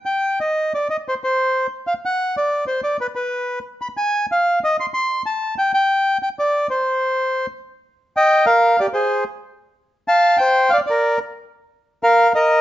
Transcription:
X:1
M:3/4
L:1/8
Q:1/4=186
K:Cm
V:1 name="Bandoneon"
g2 e2 d e | c c3 z f | ^f2 d2 c d | =B B3 z =b |
a2 f2 e c' | c'2 =a2 g g- | g2 g d2 c- | c4 z2 |
[K:Eb] z2 [eg]2 [Bf]2 | [Gd] [Ac]2 z3 | z2 [f=a]2 [cg]2 | [df] [Bd]2 z3 |
z2 [Bf]2 [Be]2 |]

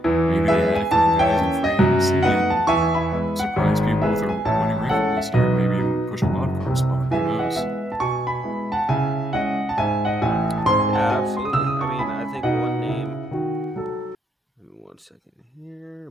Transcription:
X:1
M:4/4
L:1/16
Q:"Swing" 1/4=136
K:E
V:1 name="Grand piano"
z4 [GBe]2 g2 a2 [ce=g]4 d2 | z4 [Bdf]2 a2 [egc']2 [egb]4 f2 | z4 [GBe]2 g2 [cea]4 [Acf]2 e2 | [FBd]12- [FBd]2 z2 |
[eg]2 [df]2 [Be]3 a [gc']2 [gb]4 [fa]2 | [eg]4 [df]3 a [eg]2 [df]2 [eg]3 a | ^b g [fa]2 [dg]2 b d' e' d' [ac']2 [g=b]3 g | [df]12 z4 |]
V:2 name="Grand piano" clef=bass
[E,,E,]4 [G,B,E]4 [E,,E,]4 [_B,CE]4 | [F,,F,]4 [A,B,D]4 [E,,E,]4 [G,B,E]4 | [G,,,G,,]4 [G,B,E]4 [A,,,A,,]4 [G,CE]4 | [B,,,B,,]4 [F,B,D]4 [F,,,F,,]4 [=C,,=C,]4 |
[E,G]4 [G,B,E]4 B,,4 [G,B,E]4 | [C,E]4 [G,CE]4 G,,4 [A,,,A,,]4 | [G,,^B,]4 [G,B,F]4 [C,E]4 [G,CE]4 | [B,,D]4 [C,E]4 [D,F]4 [F,A]4 |]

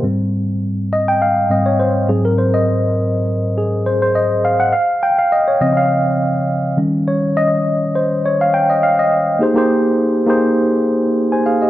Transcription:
X:1
M:4/4
L:1/16
Q:"Swing 16ths" 1/4=102
K:Ab
V:1 name="Tine electric piano"
z6 e g f2 e d c2 A B | c e4 z3 A2 c c e2 f _g | f2 g f e d e f4 z4 z | d2 e4 c2 d f g e f e3 |
[B,EGAc] [B,EGAc]4 z [B,EGAc]6- [B,EGAc] [ca] [Af] [Ge] |]
V:2 name="Tine electric piano" clef=bass
[A,,G,C]8- [A,,G,C]2 [A,,G,C]2 z2 [A,,_G,C]2- | [A,,_G,C]12- [A,,G,C]2 z2 | z6 [D,F,C]6 z2 [E,G,D]2 | z16 |
z16 |]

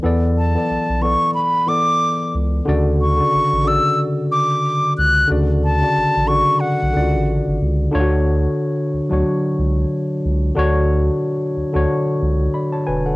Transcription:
X:1
M:4/4
L:1/16
Q:"Swing 16ths" 1/4=91
K:Dlyd
V:1 name="Flute"
z2 a4 c'2 b2 d'4 z2 | z2 c'4 e'2 z2 d'4 f'2 | z2 a4 c'2 f6 z2 | z16 |
z16 |]
V:2 name="Tine electric piano"
[E,B,Ad]2 z [E,B,Ad]2 z [E,B,Ad]3 z [E,B,Ad]4- [E,B,Ad] z | [C,D,Fd]2 z [C,D,Fd]2 z [C,D,Fd]6 z4 | [C,D,Fd]2 z [C,D,Fd]2 z [C,D,Fd]3 z [C,D,^EFd]4- [C,D,EFd] z | [D,D^EFc]6 z [F,DFc]6 z3 |
[D,DFc]6 z [D,DFc]2 z3 [db] [ca] [Bg] [Af] |]
V:3 name="Analog synth bass" clef=bass
E,,4 B,,, B,,,2 z6 z C,,2 | D,,4 A,,, A,,,2 z6 z C,,2 | D,,4 A,,, A,,,2 z2 B,,, C,, A,,,2 G,,, C,,2 | D,,4 z2 D,, D,, z2 C,,2 z2 C,,2 |
D,,4 z2 D,, D,, z2 C,,2 z2 E,,,2 |]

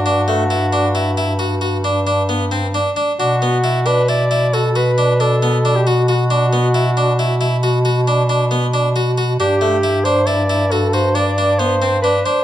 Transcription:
X:1
M:7/4
L:1/16
Q:1/4=135
K:Bphr
V:1 name="Soprano saxophone"
F12- F2 z12 z2 | F6 B2 d4 A2 B4 A4- A G F2 F2- | F12- F2 z12 z2 | G6 c2 d4 A2 c2 d4 c4 B2 c2 |]
V:2 name="Harpsichord"
D2 A,2 E2 D2 E2 E2 F2 F2 D2 D2 B,2 C2 D2 D2 | D2 B,2 E2 D2 E2 E2 F2 F2 D2 D2 B,2 D2 F2 F2 | D2 B,2 E2 D2 E2 E2 F2 F2 D2 D2 B,2 D2 F2 F2 | D2 A,2 E2 D2 E2 E2 F2 F2 D2 D2 B,2 C2 D2 D2 |]
V:3 name="Bass clarinet" clef=bass
G,,24- G,,4 | B,,24- B,,4- | B,,24- B,,4 | G,,24- G,,4 |]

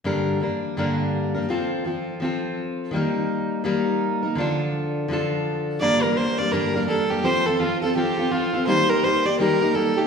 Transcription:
X:1
M:4/4
L:1/8
Q:"Swing" 1/4=167
K:Gm
V:1 name="Fiddle"
z8 | z8 | z8 | z8 |
d B c d B2 A G | c A F A G2 F2 | c B c d B2 A G |]
V:2 name="Steel-string acoustic guitar"
[G,,D,G,B,DB]2 [G,B,DB]2 [G,,D,G,B,DB]3 [G,B,DB] | [F,CFA]2 [F,CFA]2 [F,CFA]4 | [E,G,B,EB]4 [E,G,B,EB]3 [B,EB] | [D,F,DFA]4 [D,F,DFA]4 |
[G,,D,G,B,DB] [G,B,DB] [G,B,DB] [G,B,DB] [G,,D,G,B,DB] [G,B,DB] [G,B,DB] [G,B,DB] | [F,CFA] [CFA] [F,CFA] [CFA] [F,CFA] [CFA] [F,CFA] [CFA] | [E,G,B,EG] [B,EG] [G,B,EG] [B,EG] [E,G,B,EG] [B,EG] [G,B,EG] [B,EG] |]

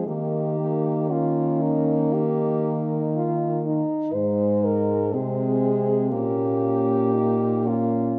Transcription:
X:1
M:4/4
L:1/16
Q:1/4=59
K:Ebmix
V:1 name="French horn"
G4 F2 E2 G3 z F2 E2 | c2 B2 A4 G6 F2 |]
V:2 name="French horn"
E4 D4 E6- E z | E4 C4 D4 E2 D2 |]
V:3 name="French horn"
B,2 B,2 B,8- B,3 z | A,4 A,4 B,8 |]
V:4 name="French horn" clef=bass
E,12- E,3 z | A,,4 C,4 B,,8 |]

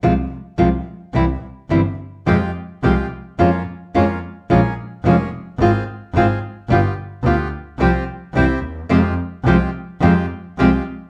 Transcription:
X:1
M:4/4
L:1/8
Q:1/4=108
K:Fm
V:1 name="Bandoneon"
z8 | [A,FG] z [A,FG] z [B,DF] z [B,DF] z | [B,DA] z [B,DA] z [CFA] z [CFA] z | [=B,FG] z [B,FG] z [CFG] z [C=EG] z |
[A,FG] z [A,FG] z [A,FG] z [A,FG] z |]
V:2 name="Nylon-string guitar" clef=bass
[C,F,A,CF] z [C,F,A,CF] z [C,=E,G,C=E] z [C,E,G,CE] z | [C,F,A,CG] z [C,F,A,CG] z [F,A,DF] z [F,A,DF] z | [F,A,DF] z [F,A,DF] z [A,CF] z [A,CF] z | [G,=B,F] z [G,B,F] z [C,F,G,CG] z [C,=E,G,C=E] z |
[C,F,A,CG] z [C,F,A,CG] z [C,F,A,CG] z [C,F,A,CG] z |]
V:3 name="Double bass" clef=bass
C,, z C,, z C,, z G,,, z | F,, z C,, z F,, z F,, z | B,,, z F,,, z A,,, z A,,, z | G,,, z =D,, z C,, z C,, E,, |
F,, z C,, z F,, z C,, z |]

